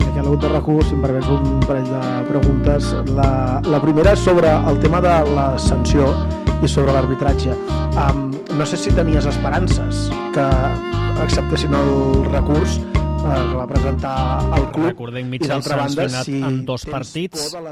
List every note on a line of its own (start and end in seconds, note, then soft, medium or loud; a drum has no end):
0.00 0.61 D2 medium
0.00 2.38 G3 medium
0.00 2.39 A#3 medium
0.00 0.38 D#4 medium
0.00 2.41 F4 medium
0.00 2.40 D5 medium
0.00 kick loud
0.00 cross-stick loud
0.00 closed hi-hat loud
0.24 closed hi-hat medium
0.40 0.58 F4 medium
0.40 0.55 G4 medium
0.40 0.56 A#4 medium
0.40 0.56 D5 medium
0.40 closed hi-hat medium
0.40 high bongo medium
0.81 1.04 D#2 loud
0.81 1.19 G4 medium
0.81 kick loud
0.81 closed hi-hat loud
0.81 high bongo medium
1.05 closed hi-hat soft
1.17 1.24 F4 medium
1.17 1.36 G4 medium
1.22 1.45 D2 medium
1.22 2.05 D#4 medium
1.22 1.37 A#4 medium
1.22 1.37 D5 medium
1.22 closed hi-hat medium
1.45 1.62 C2 medium
1.45 closed hi-hat medium
1.45 high bongo medium
1.62 kick loud
1.62 cross-stick loud
1.62 closed hi-hat loud
1.85 closed hi-hat medium
1.85 high bongo medium
2.02 3.00 D4 medium
2.02 2.17 G4 loud
2.02 2.17 A#4 medium
2.02 2.18 D5 loud
2.02 closed hi-hat medium
2.02 low bongo medium
2.26 high bongo medium
2.41 3.04 A#1 loud
2.41 4.40 G#3 medium
2.41 4.41 C4 medium
2.41 kick loud
2.41 closed hi-hat loud
2.41 high bongo medium
2.45 2.52 C#4 soft
2.45 4.43 F4 medium
2.51 4.44 D5 medium
2.66 kick medium
2.82 2.98 F4 medium
2.82 2.98 G#4 loud
2.82 2.99 D5 medium
2.82 closed hi-hat medium
3.07 3.62 G#1 loud
3.07 closed hi-hat medium
3.23 3.60 D4 medium
3.23 kick loud
3.23 cross-stick loud
3.23 closed hi-hat loud
3.47 closed hi-hat medium
3.60 3.68 D4 medium
3.60 3.79 F4 medium
3.60 closed hi-hat medium
3.65 4.08 D#4 medium
3.65 3.79 G#4 medium
3.65 3.80 D5 medium
3.65 high bongo soft
4.04 4.27 A#1 medium
4.04 4.48 F4 loud
4.04 kick loud
4.04 closed hi-hat medium
4.04 high bongo medium
4.27 closed hi-hat soft
4.44 4.68 G#1 medium
4.44 5.66 G#3 medium
4.44 5.66 C4 soft
4.44 5.28 D4 medium
4.44 4.59 F4 medium
4.44 4.60 G#4 medium
4.44 5.67 G#4 medium
4.44 5.66 D5 soft
4.44 4.60 D5 medium
4.44 closed hi-hat medium
4.68 4.85 A#1 medium
4.68 closed hi-hat medium
4.68 high bongo medium
4.85 5.63 D2 medium
4.85 kick loud
4.85 cross-stick loud
4.85 closed hi-hat medium
5.09 closed hi-hat medium
5.09 high bongo medium
5.25 6.47 D#4 loud
5.25 5.40 F4 loud
5.25 5.41 G#4 medium
5.25 5.41 D5 loud
5.25 closed hi-hat medium
5.25 low bongo medium
5.51 high bongo medium
5.64 6.05 D#2 loud
5.64 8.85 G3 medium
5.64 8.86 A#3 medium
5.64 8.87 D5 medium
5.64 kick loud
5.64 closed hi-hat medium
5.64 high bongo medium
5.70 8.88 F4 medium
5.90 kick medium
6.05 6.30 D#2 loud
6.05 6.21 D#4 medium
6.05 6.21 G4 loud
6.05 6.22 D5 loud
6.05 closed hi-hat medium
6.31 closed hi-hat medium
6.47 7.08 D2 loud
6.47 6.64 D#4 medium
6.47 kick loud
6.47 cross-stick loud
6.47 closed hi-hat loud
6.71 closed hi-hat medium
6.87 7.02 D#4 medium
6.87 7.29 F4 medium
6.87 7.03 G4 medium
6.87 7.03 D5 medium
6.87 closed hi-hat medium
6.87 high bongo medium
7.28 7.51 D#2 loud
7.28 7.71 G4 loud
7.28 kick loud
7.28 closed hi-hat loud
7.28 high bongo medium
7.52 closed hi-hat soft
7.68 7.92 D2 medium
7.68 7.83 D#4 medium
7.68 8.25 D#4 medium
7.68 7.84 G4 medium
7.68 7.84 D5 medium
7.68 closed hi-hat medium
7.92 8.09 C2 loud
7.92 closed hi-hat medium
7.92 high bongo medium
8.09 kick loud
8.09 cross-stick loud
8.09 closed hi-hat medium
8.32 closed hi-hat medium
8.32 high bongo medium
8.49 9.67 D4 medium
8.49 8.64 D#4 medium
8.49 8.65 G4 medium
8.49 8.65 D5 medium
8.49 closed hi-hat medium
8.49 low bongo medium
8.74 high bongo medium
8.87 9.51 A#1 loud
8.87 11.68 G#3 medium
8.87 11.69 C4 medium
8.87 11.70 D4 medium
8.87 kick loud
8.87 closed hi-hat loud
8.87 high bongo medium
8.93 11.71 F4 medium
9.13 kick medium
9.30 9.45 F4 medium
9.30 9.46 G#4 medium
9.30 9.46 D5 loud
9.30 closed hi-hat medium
9.54 10.09 G#1 loud
9.54 closed hi-hat medium
9.70 10.15 D4 medium
9.70 kick loud
9.70 cross-stick loud
9.70 closed hi-hat loud
9.94 closed hi-hat medium
10.10 10.26 F4 medium
10.10 11.76 F4 loud
10.10 10.26 G#4 medium
10.10 10.27 D5 medium
10.10 cross-stick medium
10.10 closed hi-hat medium
10.10 high bongo medium
10.52 10.74 A#1 medium
10.52 kick loud
10.52 closed hi-hat loud
10.52 high bongo medium
10.75 closed hi-hat soft
10.92 11.15 G#1 medium
10.92 11.07 F4 medium
10.92 11.08 G#4 medium
10.92 11.08 D5 medium
10.92 closed hi-hat medium
11.16 11.33 A#1 medium
11.16 closed hi-hat medium
11.16 high bongo medium
11.33 12.10 D2 medium
11.33 kick loud
11.33 cross-stick loud
11.33 closed hi-hat medium
11.56 closed hi-hat medium
11.56 high bongo medium
11.72 12.13 G#3 soft
11.72 12.14 C4 soft
11.72 12.71 D#4 loud
11.72 11.88 F4 medium
11.72 12.15 F4 medium
11.72 11.89 G#4 medium
11.72 12.14 D5 soft
11.72 11.89 D5 medium
11.72 open hi-hat medium
11.72 low bongo medium
11.98 high bongo medium
12.11 12.52 D#2 medium
12.11 14.70 G3 medium
12.11 14.70 A#3 medium
12.11 kick loud
12.11 closed hi-hat loud
12.11 high bongo medium
12.15 14.70 F4 medium
12.15 14.70 D5 medium
12.38 kick medium
12.54 12.77 D#2 medium
12.54 12.69 D#4 medium
12.54 12.70 G4 medium
12.54 12.70 D5 loud
12.54 closed hi-hat medium
12.78 closed hi-hat medium
12.95 13.55 D2 medium
12.95 13.33 D#4 medium
12.95 kick loud
12.95 cross-stick loud
12.95 closed hi-hat medium
13.18 closed hi-hat medium
13.35 13.50 D#4 medium
13.35 13.52 F4 medium
13.35 13.51 G4 medium
13.35 13.51 D5 medium
13.35 closed hi-hat medium
13.35 high bongo medium
13.76 13.98 D#2 medium
13.76 13.93 G4 loud
13.76 kick loud
13.76 closed hi-hat loud
13.76 high bongo medium
13.99 closed hi-hat soft
14.16 14.39 D2 medium
14.16 14.31 D#4 medium
14.16 14.70 D#4 loud
14.16 14.32 G4 medium
14.16 14.32 D5 medium
14.16 closed hi-hat medium
14.40 14.56 C2 medium
14.40 closed hi-hat medium
14.40 high bongo medium
14.56 kick loud
14.56 cross-stick loud
14.56 closed hi-hat medium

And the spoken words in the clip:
Miquel Agut de RAC1, si em permets un parell de preguntes. La, la primera és sobre el tema de la sanció i sobre l'arbitratge. Um, no sé si tenies esperances que acceptessin el recurs eh, que va presentar el club Recordem, Mitchell sancionat si amb dos partits,